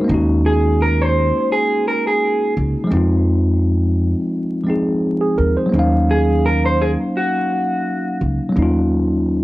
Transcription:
Already playing: A#4
0.01 G#3 A#3
0.08 D#2 C#4 D#4
0.14 F#4
0.46 G#4
0.82 A#4
1.02 C5
1.52 G#4
1.88 A#4
2.07 G#4
2.57 C#2
2.84 F3 G#3
2.91 F2 C4 D#4
2.97 F4
4.64 F3 G#3 C4
4.69 D#4 G#4
5.21 G#4
5.38 D#2 A#4
5.57 C5
5.66 F#3 A#3
5.72 D#2 C#4 D#4
5.79 F5
6.11 G#4
6.46 A#4
6.65 C5
6.81 G#4
7.17 F#4
8.21 C#2
8.49 F#3 A#3
8.56 D#2 C#4 D#4
8.62 F4

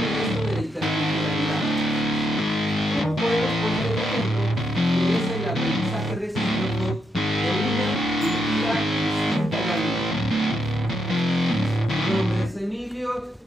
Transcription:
0.03 D2 A2
0.23 D2 A2
0.82 G#2 D#3 G#3
1.61 D2 A2 D3
2.39 G#2 D#3 G#3
2.99 muted distorted electric guitar stroke
3.17 A2 E3 A3
3.77 D2 A2
3.97 D2 A2
4.17 D2 A2
4.57 D2 A2
4.77 F2 C3 F3
5.16 D2 A2
5.55 D2 A2
5.76 D2 A2
6.36 D2 A2
6.55 D2 A2
7.15 G#2 D#3 G#3
7.94 D2 A2 D3
8.73 G#2 D#3 G#3
9.33 muted distorted electric guitar stroke
9.52 A2 E3 A3
10.12 D2 A2
10.31 D2 A2
10.52 D2 A2
10.90 D2 A2
11.10 F2 C3 F3
11.51 D2 A2
11.89 D2 A2
12.09 D2 A2

